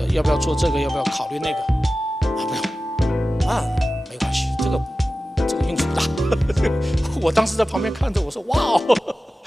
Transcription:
0.00 0.19 B1 medium
0.00 0.17 A3 medium
0.00 0.17 D4 medium
0.00 0.17 E4 medium
0.00 0.18 F4 medium
0.00 0.18 B4 medium
0.10 kick medium
0.10 closed hi-hat soft
0.24 0.91 C2 medium
0.24 1.67 A3 medium
0.24 1.68 D4 medium
0.24 1.68 E4 medium
0.24 1.68 G4 medium
0.24 1.69 C5 medium
0.24 0.91 A5 medium
0.24 kick loud
0.24 closed hi-hat medium
0.62 kick medium
0.62 closed hi-hat medium
0.89 1.40 G5 medium
0.89 closed hi-hat soft
1.05 finger snap medium
1.05 snare loud
1.05 closed hi-hat medium
1.42 1.58 A4 medium
1.42 1.59 D5 medium
1.42 1.60 E5 medium
1.42 1.84 G5 medium
1.42 muted fretless electric bass stroke soft
1.42 closed hi-hat medium
1.69 1.81 B1 medium
1.69 kick medium
1.84 2.98 A5 medium
1.84 kick medium
1.84 closed hi-hat medium
2.22 2.99 A3 medium
2.22 3.01 D4 medium
2.22 3.00 E4 medium
2.22 3.01 G4 medium
2.22 3.02 C5 medium
2.22 kick medium
2.22 closed hi-hat medium
2.48 closed hi-hat soft
2.63 finger snap medium
2.63 snare medium
2.63 closed hi-hat medium
2.99 3.99 A1 medium
2.99 4.44 A3 medium
2.99 4.44 C4 medium
2.99 4.44 E4 medium
2.99 4.45 G4 medium
2.99 3.10 A4 medium
2.99 kick medium
2.99 closed hi-hat medium
3.09 4.48 B4 medium
3.40 3.82 F#5 medium
3.40 kick loud
3.40 closed hi-hat medium
3.77 3.99 E5 medium
3.77 kick medium
3.77 closed hi-hat medium
4.06 closed hi-hat soft
4.20 4.54 C2 medium
4.20 6.13 G5 medium
4.20 finger snap medium
4.20 snare loud
4.20 closed hi-hat medium
4.59 4.81 B1 medium
4.59 4.75 C4 medium
4.59 4.75 G4 medium
4.59 4.76 B4 medium
4.59 closed hi-hat medium
4.99 kick medium
4.99 closed hi-hat medium
5.37 5.77 A3 medium
5.37 5.78 C4 medium
5.37 5.78 E4 medium
5.37 5.78 G4 medium
5.37 5.78 B4 medium
5.37 kick medium
5.37 closed hi-hat medium
5.61 kick medium
5.61 closed hi-hat soft
5.78 6.11 D#2 medium
5.78 6.49 G3 medium
5.78 6.49 C#4 medium
5.78 6.50 D#4 medium
5.78 6.50 F4 medium
5.78 6.50 A#4 medium
5.78 finger snap medium
5.78 snare medium
5.78 closed hi-hat medium
6.18 6.51 C2 medium
6.18 6.33 F4 medium
6.18 6.33 G4 medium
6.18 6.33 C#5 medium
6.18 closed hi-hat medium
6.41 kick medium
6.57 7.96 D2 medium
6.57 8.00 A3 medium
6.57 8.00 C4 medium
6.57 8.00 E4 medium
6.57 8.00 G4 medium
6.57 6.66 A4 medium
6.57 kick loud
6.57 closed hi-hat medium
6.65 8.04 B4 medium
6.94 kick medium
6.94 closed hi-hat medium
7.22 closed hi-hat soft
7.36 finger snap medium
7.36 snare loud
7.36 closed hi-hat medium
7.76 7.91 C4 medium
7.76 7.91 G4 medium
7.76 7.92 B4 medium
7.76 open hi-hat soft
8.01 kick medium
8.16 kick medium
8.16 closed hi-hat medium
8.54 8.99 A3 medium
8.54 8.99 C4 medium
8.54 8.99 E4 medium
8.54 8.99 G4 medium
8.54 8.99 D5 medium
8.54 kick medium
8.54 closed hi-hat medium
8.80 closed hi-hat soft
8.95 closed hi-hat medium

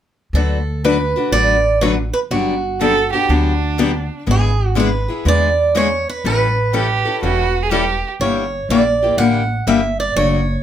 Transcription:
0.33 1.12 D2 medium
0.33 0.57 D3 medium
0.33 0.57 F#3 medium
0.33 0.57 A3 medium
0.33 0.57 D4 soft
0.33 0.57 F#4 medium
0.33 0.84 A4 medium
0.33 0.58 B4 medium
0.84 0.96 D3 medium
0.84 0.96 F#3 medium
0.84 0.96 A3 medium
0.84 0.96 D4 medium
0.84 0.96 F#4 medium
0.84 1.30 B4 medium
0.84 0.96 B4 medium
1.16 1.32 A3 soft
1.16 1.32 D4 soft
1.16 1.32 F#4 soft
1.16 1.32 B4 medium
1.32 2.11 A1 medium
1.32 1.55 D3 medium
1.32 1.55 F#3 medium
1.32 1.55 A3 medium
1.32 1.55 D4 medium
1.32 1.55 F#4 medium
1.32 1.56 B4 medium
1.32 1.81 D5 loud
1.81 1.93 D3 medium
1.81 1.94 F#3 medium
1.81 1.94 A3 medium
1.81 1.94 D4 medium
1.81 1.94 F#4 medium
1.81 1.94 B4 medium
1.81 1.90 C#5 medium
2.13 2.18 B4 medium
2.31 3.10 G1 medium
2.31 2.53 D3 medium
2.31 2.54 F#3 medium
2.31 2.53 B3 medium
2.31 2.54 D4 medium
2.31 4.07 F#4 medium
2.31 2.54 G4 medium
2.81 2.92 D3 medium
2.81 2.92 F#3 medium
2.81 2.93 B3 medium
2.81 2.93 D4 medium
2.81 2.93 G4 medium
2.81 3.11 A4 medium
3.12 3.29 B3 soft
3.12 3.29 D4 soft
3.12 3.32 G4 medium
3.12 3.29 G4 medium
3.29 4.08 D2 medium
3.29 3.52 D3 medium
3.29 3.52 F#3 medium
3.29 3.52 B3 medium
3.29 3.52 D4 medium
3.29 4.20 D4 medium
3.29 3.52 G4 medium
3.78 3.90 D3 medium
3.78 3.91 F#3 loud
3.78 3.91 B3 medium
3.78 3.91 D4 medium
3.78 3.91 G4 medium
4.26 5.06 G#1 medium
4.26 4.49 D3 soft
4.26 4.50 G#3 medium
4.26 4.50 B3 medium
4.26 4.50 E4 medium
4.26 4.50 G#4 medium
4.31 4.75 G#4 medium
4.75 4.88 D3 medium
4.75 4.88 G#3 medium
4.75 4.88 B3 medium
4.75 4.89 E4 medium
4.75 4.89 G#4 medium
4.80 5.24 B4 medium
5.08 5.25 B3 soft
5.08 5.25 E4 soft
5.08 5.25 G#4 soft
5.25 6.04 E2 medium
5.25 5.48 D3 medium
5.25 5.48 G#3 medium
5.25 5.48 B3 medium
5.25 5.48 E4 medium
5.25 5.48 G#4 medium
5.25 5.73 D5 loud
5.75 5.87 D3 medium
5.75 5.87 G#3 medium
5.75 5.87 B3 medium
5.75 5.87 E4 medium
5.75 5.87 G#4 medium
5.75 6.09 C#5 medium
6.09 6.25 B4 medium
6.24 7.03 A1 medium
6.24 6.47 E3 medium
6.24 6.47 G3 soft
6.24 6.47 C#4 medium
6.24 6.47 E4 medium
6.24 6.47 A4 medium
6.24 8.01 B4 medium
6.73 6.85 E3 medium
6.73 6.85 G3 medium
6.73 6.85 C#4 medium
6.73 6.85 E4 medium
6.73 7.19 G4 medium
6.73 6.86 A4 medium
7.05 7.22 C#4 soft
7.05 7.22 E4 soft
7.05 7.22 A4 soft
7.23 8.01 E1 medium
7.23 7.45 E3 medium
7.23 7.45 G3 medium
7.23 7.45 C#4 medium
7.23 7.45 E4 medium
7.23 7.64 F#4 medium
7.23 7.45 A4 medium
7.63 7.71 G#4 loud
7.71 7.83 E3 medium
7.71 7.83 G3 medium
7.71 7.83 C#4 medium
7.71 7.84 E4 medium
7.71 8.09 G4 medium
7.71 7.84 A4 medium
8.20 8.59 G1 medium
8.20 8.43 D3 medium
8.20 8.43 G3 medium
8.20 8.43 A#3 medium
8.20 8.43 E4 medium
8.20 8.43 G4 medium
8.20 8.70 C#5 medium
8.69 9.11 A#1 medium
8.69 8.82 D3 medium
8.69 8.82 G3 medium
8.69 8.82 A#3 medium
8.69 8.82 E4 medium
8.69 8.82 G4 medium
8.69 9.16 D5 medium
9.02 9.18 A#3 soft
9.02 9.18 E4 soft
9.02 9.18 G4 soft
9.17 9.60 A1 medium
9.17 9.41 D3 medium
9.17 9.41 G3 medium
9.17 9.41 A#3 medium
9.17 9.41 E4 medium
9.17 9.41 G4 medium
9.17 9.67 F#5 loud
9.67 10.09 G1 medium
9.67 9.79 D3 medium
9.67 9.79 G3 medium
9.67 9.79 A#3 medium
9.67 9.80 E4 medium
9.67 9.80 G4 medium
9.67 9.97 E5 medium
10.00 10.16 D5 medium
10.16 10.55 F#1 medium
10.16 10.39 C#3 medium
10.16 10.39 F#3 medium
10.16 10.39 A3 medium
10.16 10.39 D4 medium
10.16 10.39 F#4 medium
10.16 10.62 C#5 loud

